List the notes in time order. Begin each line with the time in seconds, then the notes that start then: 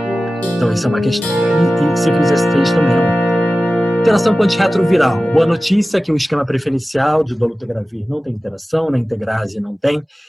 Already playing: A#2 A#3 D4
0.04 G3
0.43 F3, tambourine
0.81 G#3
1.20 A#2 F3 D4 A#4, tambourine
1.29 F3
1.36 A#3
1.43 D4
1.50 A#4